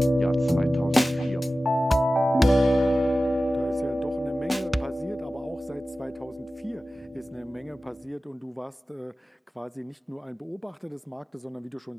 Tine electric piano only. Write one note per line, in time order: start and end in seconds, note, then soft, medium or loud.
0.00 0.91 C3 medium
0.00 2.34 C4 medium
0.00 2.38 E4 medium
0.00 2.39 B4 medium
0.00 0.97 D5 medium
1.66 1.90 E5 soft
1.66 1.90 A5 soft
1.91 2.15 E5 medium
1.91 2.15 B5 medium
2.16 2.47 D5 soft
2.16 2.65 G5 medium
2.35 6.93 C4 medium
2.39 6.97 C2 medium
2.39 6.96 E4 medium
2.44 6.98 B4 medium
2.49 7.00 D5 medium